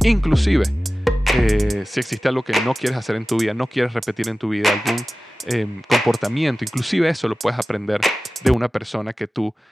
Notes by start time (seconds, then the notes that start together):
0.01 F#1, closed hi-hat
0.22 E1
0.33 C#2
0.65 closed hi-hat
0.75 F#2
0.86 closed hi-hat
1.07 F#1, cross-stick
1.28 clap, closed hi-hat
1.39 F#1
1.49 closed hi-hat
1.60 A#1, closed hi-hat
1.70 closed hi-hat
2.02 closed hi-hat
2.13 closed hi-hat
2.55 clap
2.76 closed hi-hat
2.86 closed hi-hat
3.29 closed hi-hat
3.39 closed hi-hat
4.03 closed hi-hat
4.24 closed hi-hat
4.66 clap, closed hi-hat
4.87 clap, closed hi-hat
4.98 closed hi-hat
5.08 closed hi-hat
5.40 closed hi-hat
5.51 closed hi-hat
5.93 clap
6.14 closed hi-hat
6.25 closed hi-hat
6.67 closed hi-hat
6.77 closed hi-hat
7.41 closed hi-hat
7.62 closed hi-hat
8.04 clap, closed hi-hat
8.25 closed hi-hat
8.36 closed hi-hat
8.46 B1, closed hi-hat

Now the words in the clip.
Inclusive, eh, si existe algo que no quieres hacer en tu vida, no quieres repetir en tu vida, algún em, comportamiento, inclusive eso lo puedes aprender de una persona que tú